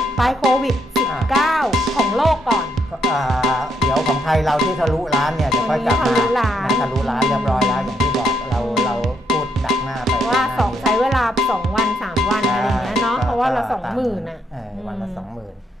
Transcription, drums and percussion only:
0.18 kick medium
0.44 snare medium
0.44 low agogo medium
0.70 kick medium
0.70 snare soft
0.96 snare medium
0.96 low agogo medium
1.22 kick medium
1.35 snare medium
1.35 low agogo medium
1.62 snare soft
1.73 kick medium
1.73 snare medium
1.73 crash medium
1.73 low agogo medium
1.87 snare medium
1.99 snare medium
1.99 low agogo medium
2.25 kick medium
2.25 snare soft
2.51 snare medium
2.51 low agogo medium
2.77 kick medium
3.03 snare medium
3.03 low agogo medium
3.30 kick medium
3.30 snare soft
3.43 snare medium
3.43 low agogo medium
3.70 snare soft
3.82 kick medium
3.82 snare medium
3.82 low agogo medium
3.96 snare medium
4.06 snare medium
4.06 low agogo medium
4.35 kick medium
4.49 snare soft
4.59 snare medium
4.59 low agogo medium
4.87 kick medium
5.13 snare medium
5.13 low agogo medium
5.39 kick medium
5.39 snare soft
5.52 snare medium
5.52 low agogo medium
5.90 kick medium
5.90 snare medium
5.90 low agogo medium
6.05 snare medium
6.15 snare medium
6.15 low agogo medium
6.44 kick medium
6.44 snare soft
6.69 snare medium
6.69 low agogo medium
6.96 kick medium
6.96 snare soft
7.22 snare medium
7.22 low agogo medium
7.48 kick medium
7.61 snare medium
7.61 low agogo medium
7.88 snare soft
8.00 kick medium
8.00 snare medium
8.00 low agogo medium
8.14 snare medium
8.25 snare medium
8.25 low agogo medium
8.52 kick medium
8.52 snare soft
8.77 snare medium
8.77 low agogo medium
9.04 kick medium
9.30 snare medium
9.30 low agogo medium
9.56 kick medium
9.56 snare soft
9.69 snare medium
9.69 low agogo medium
9.95 snare soft
10.07 kick medium
10.07 snare medium
10.07 low agogo medium
10.21 snare medium
10.33 snare medium
10.33 low agogo medium
10.60 kick medium
10.60 snare soft
10.73 snare soft
10.86 snare medium
10.86 low agogo medium
11.12 kick medium
11.37 snare medium
11.37 low agogo medium
11.65 kick medium
11.78 snare medium
11.78 low agogo medium
12.17 kick medium
12.17 snare medium
12.17 low agogo medium
12.31 snare medium
12.43 snare medium
12.43 low agogo medium
12.70 kick medium
12.70 snare soft
12.85 snare soft
12.96 snare medium
12.96 low agogo medium
13.22 kick medium

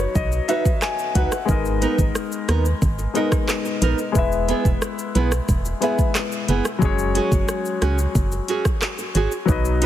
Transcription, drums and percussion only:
0.15 kick loud
0.15 shaker medium
0.32 shaker medium
0.49 closed hi-hat medium
0.49 shaker medium
0.65 kick medium
0.65 shaker medium
0.82 cross-stick medium
0.82 clap medium
0.82 shaker medium
0.99 shaker soft
1.15 kick loud
1.15 closed hi-hat medium
1.15 shaker medium
1.32 cross-stick loud
1.32 shaker medium
1.49 kick loud
1.49 shaker medium
1.65 shaker medium
1.82 closed hi-hat medium
1.82 shaker medium
1.98 kick medium
1.98 shaker medium
2.15 cross-stick medium
2.15 shaker medium
2.32 shaker medium
2.49 cross-stick loud
2.49 closed hi-hat medium
2.49 shaker medium
2.65 shaker medium
2.82 kick loud
2.82 shaker medium
2.99 shaker medium
3.15 closed hi-hat medium
3.15 shaker medium
3.32 kick medium
3.32 cross-stick loud
3.32 shaker medium
3.49 cross-stick medium
3.49 clap medium
3.49 shaker medium
3.65 shaker medium
3.82 closed hi-hat medium
3.82 shaker medium
3.98 shaker medium
4.15 kick loud
4.15 shaker medium
4.32 shaker medium
4.49 closed hi-hat medium
4.49 shaker medium
4.65 kick medium
4.65 shaker medium
4.82 cross-stick medium
4.82 shaker medium
4.99 shaker medium
5.15 closed hi-hat medium
5.15 shaker soft
5.32 cross-stick medium
5.32 shaker medium
5.49 kick loud
5.49 shaker medium
5.65 shaker medium
5.82 closed hi-hat medium
5.82 shaker medium
5.99 kick medium
5.99 shaker medium
6.15 cross-stick medium
6.15 clap loud
6.15 shaker medium
6.32 shaker medium
6.49 closed hi-hat medium
6.49 shaker medium
6.65 cross-stick loud
6.65 shaker medium
6.82 kick loud
6.82 shaker medium
6.99 shaker medium
7.15 closed hi-hat medium
7.15 shaker medium
7.32 kick medium
7.32 shaker medium
7.49 cross-stick medium
7.49 shaker medium
7.65 shaker medium
7.82 cross-stick loud
7.82 closed hi-hat medium
7.82 shaker medium
7.98 shaker medium
8.15 kick loud
8.15 shaker medium
8.32 shaker medium
8.48 closed hi-hat medium
8.48 shaker medium
8.65 kick medium
8.65 cross-stick medium
8.65 shaker medium
8.82 cross-stick medium
8.82 clap medium
8.82 shaker medium
8.98 shaker medium
9.15 closed hi-hat medium
9.15 shaker medium
9.32 shaker medium
9.48 kick loud
9.48 shaker medium
9.65 shaker medium
9.82 closed hi-hat medium
9.82 shaker soft

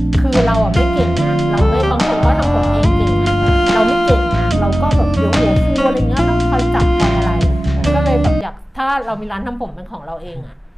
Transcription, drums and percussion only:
0.13 kick medium
0.13 closed hi-hat soft
0.33 snare medium
0.33 clap medium
0.33 closed hi-hat medium
0.54 closed hi-hat soft
0.74 kick medium
0.74 closed hi-hat medium
0.97 snare soft
0.97 closed hi-hat soft
1.17 closed hi-hat medium
1.39 closed hi-hat soft
1.57 kick medium
1.57 closed hi-hat soft
1.80 closed hi-hat soft
2.00 snare loud
2.00 clap medium
2.00 closed hi-hat medium
2.23 kick medium
2.23 closed hi-hat soft
2.42 closed hi-hat medium
2.63 closed hi-hat soft
2.83 kick medium
2.83 closed hi-hat medium
3.07 closed hi-hat soft
3.26 closed hi-hat medium
3.46 kick medium
3.46 closed hi-hat soft
3.66 snare medium
3.66 clap medium
3.66 closed hi-hat medium
3.88 closed hi-hat soft
4.08 kick medium
4.08 closed hi-hat medium
4.31 snare soft
4.31 closed hi-hat soft
4.51 closed hi-hat medium
4.73 closed hi-hat soft
4.91 kick medium
4.91 closed hi-hat medium
5.14 closed hi-hat soft
5.33 snare loud
5.33 clap medium
5.33 closed hi-hat medium
5.56 kick medium
5.56 closed hi-hat soft
5.76 closed hi-hat medium
5.97 closed hi-hat soft
6.17 closed hi-hat medium
6.40 closed hi-hat soft
6.59 closed hi-hat medium
6.80 kick medium
6.80 closed hi-hat soft
7.00 snare medium
7.00 clap medium
7.00 closed hi-hat medium
7.22 closed hi-hat soft
7.41 kick medium
7.41 closed hi-hat medium
7.64 snare soft
7.64 closed hi-hat soft
7.84 closed hi-hat medium
8.06 closed hi-hat soft
8.24 kick medium
8.24 closed hi-hat soft

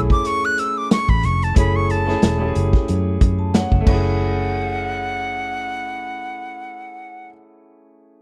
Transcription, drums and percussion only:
0.10 kick medium
0.25 closed hi-hat medium
0.58 closed hi-hat medium
0.91 snare loud
0.91 closed hi-hat medium
1.09 kick medium
1.23 closed hi-hat medium
1.42 closed hi-hat soft
1.56 kick loud
1.56 closed hi-hat medium
1.90 closed hi-hat medium
2.08 snare soft
2.22 snare loud
2.22 closed hi-hat medium
2.55 closed hi-hat medium
2.73 kick medium
2.73 snare soft
2.88 closed hi-hat medium
3.21 kick loud
3.21 closed hi-hat medium
3.54 snare loud
3.54 closed hi-hat medium
3.72 kick medium
3.87 kick loud
3.87 crash medium

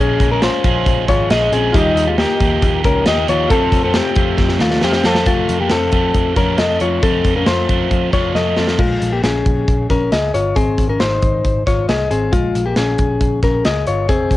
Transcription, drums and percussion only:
0.20 kick medium
0.20 closed hi-hat medium
0.42 snare loud
0.42 closed hi-hat medium
0.64 kick medium
0.64 closed hi-hat medium
0.86 kick medium
0.86 closed hi-hat medium
1.08 kick medium
1.08 snare soft
1.08 closed hi-hat medium
1.30 snare loud
1.30 closed hi-hat medium
1.53 closed hi-hat medium
1.74 kick loud
1.74 closed hi-hat medium
1.97 closed hi-hat medium
2.18 snare loud
2.18 closed hi-hat medium
2.40 kick loud
2.40 closed hi-hat medium
2.62 kick medium
2.62 closed hi-hat medium
2.84 kick medium
2.84 closed hi-hat medium
3.06 snare loud
3.06 closed hi-hat medium
3.28 closed hi-hat medium
3.50 kick loud
3.50 closed hi-hat medium
3.72 kick medium
3.72 closed hi-hat medium
3.94 snare loud
3.94 closed hi-hat medium
4.16 kick loud
4.16 closed hi-hat medium
4.38 kick medium
4.38 snare medium
4.49 snare medium
4.59 snare medium
4.71 snare medium
4.81 snare medium
4.93 snare medium
5.04 snare medium
5.15 snare medium
5.26 kick loud
5.26 closed hi-hat medium
5.49 closed hi-hat medium
5.70 snare loud
5.70 closed hi-hat medium
5.92 kick medium
5.92 closed hi-hat medium
6.15 kick medium
6.15 closed hi-hat medium
6.36 kick medium
6.36 snare soft
6.36 closed hi-hat medium
6.58 snare loud
6.58 closed hi-hat medium
6.80 closed hi-hat medium
7.03 kick loud
7.03 closed hi-hat medium
7.24 kick medium
7.24 closed hi-hat medium
7.46 snare loud
7.46 closed hi-hat medium
7.69 kick medium
7.69 closed hi-hat medium
7.91 kick medium
7.91 closed hi-hat medium
8.13 kick medium
8.13 snare soft
8.13 closed hi-hat medium
8.35 snare soft
8.57 snare medium
8.68 snare medium
8.79 kick medium
8.79 crash medium
9.02 closed hi-hat medium
9.24 snare loud
9.24 closed hi-hat medium
9.46 kick medium
9.46 closed hi-hat medium
9.68 kick medium
9.68 closed hi-hat medium
9.90 kick medium
9.90 snare soft
9.90 closed hi-hat medium
10.12 snare loud
10.12 closed hi-hat medium
10.34 closed hi-hat medium
10.56 kick medium
10.56 closed hi-hat medium
10.78 kick medium
10.78 closed hi-hat medium
11.00 snare loud
11.00 closed hi-hat medium
11.22 kick medium
11.22 closed hi-hat medium
11.45 kick medium
11.45 closed hi-hat medium
11.67 kick medium
11.67 snare soft
11.67 closed hi-hat medium
11.89 snare loud
11.89 closed hi-hat medium
12.11 closed hi-hat medium
12.33 kick loud
12.33 closed hi-hat medium
12.55 closed hi-hat medium
12.76 snare loud
12.76 closed hi-hat medium
12.98 kick medium
12.98 closed hi-hat medium
13.21 kick medium
13.21 closed hi-hat medium
13.43 kick medium
13.43 snare soft
13.43 closed hi-hat medium
13.65 snare loud
13.65 closed hi-hat medium
13.87 closed hi-hat medium
14.09 kick loud
14.09 closed hi-hat medium
14.31 kick medium
14.31 closed hi-hat medium

